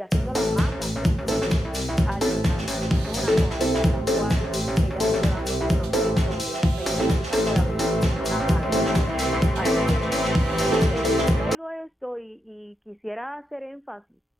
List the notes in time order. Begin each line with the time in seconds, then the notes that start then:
0.12 A1 G4, kick, shaker
0.35 A1 C4 E4 A4, open hi-hat, shaker
0.58 kick, snare, shaker
0.67 C5
0.72 A1
0.82 open hi-hat, shaker
1.05 kick, shaker
1.18 A1
1.28 C4 E4 A4, open hi-hat, shaker
1.42 A1, snare
1.51 kick, snare, shaker
1.58 E5
1.65 C2
1.74 snare, open hi-hat, shaker
1.98 A1, kick, shaker
2.11 closed hi-hat
2.21 A1 C4 E4 A4, open hi-hat, shaker
2.44 kick, snare, shaker
2.59 snare
2.68 A1, open hi-hat, shaker
2.82 snare
2.91 kick, open hi-hat
3.04 A1
3.14 open hi-hat, shaker
3.28 A1 C4 E4 A4, snare
3.37 kick, snare, shaker
3.50 C2, snare
3.61 C4 E4 A4, open hi-hat, shaker
3.75 snare
3.84 A1, kick, shaker
4.07 A1 C4 E4 A4, open hi-hat, shaker
4.30 kick, snare, shaker
4.44 A1
4.54 open hi-hat, shaker
4.77 kick, shaker
4.90 A1
5.00 C4 E4 A4, open hi-hat, shaker
5.14 A1, snare
5.23 kick, snare, shaker
5.37 C2
5.46 snare, open hi-hat, shaker
5.70 A1, kick, shaker
5.83 closed hi-hat
5.93 A1 C4 E4 A4, open hi-hat, shaker
6.17 kick, snare, shaker
6.31 snare
6.40 open hi-hat, shaker
6.54 snare
6.63 kick, open hi-hat
6.86 A1, open hi-hat, shaker
7.00 C4 E4 A4, snare
7.10 kick, snare, shaker
7.23 snare
7.33 A1 C4 E4 A4, open hi-hat, shaker
7.46 snare
7.56 A1 E3 A3 C4, kick, shaker
7.79 A1 C4 E4 A4, open hi-hat, shaker
8.02 kick, snare, shaker
8.16 A1
8.25 open hi-hat, shaker
8.49 kick, shaker
8.63 A1
8.72 C4 E4 A4, open hi-hat, shaker
8.86 A1, snare
8.95 kick, snare, shaker
9.09 C2
9.19 snare, open hi-hat, shaker
9.42 A1, kick, shaker
9.55 closed hi-hat
9.65 A1 C4 E4 A4, open hi-hat, shaker
9.88 kick, snare, shaker
10.02 snare
10.12 A1, open hi-hat, shaker
10.25 snare
10.35 kick, open hi-hat
10.49 A1
10.58 open hi-hat, shaker
10.72 A1 C4 E4 A4, snare
10.81 kick, snare, shaker
10.95 C2, snare
11.05 C4 E4 A4, open hi-hat, shaker
11.18 snare
11.27 A1 G3, kick, riser, shaker
11.51 A1 C4 E4 A4, open hi-hat, shaker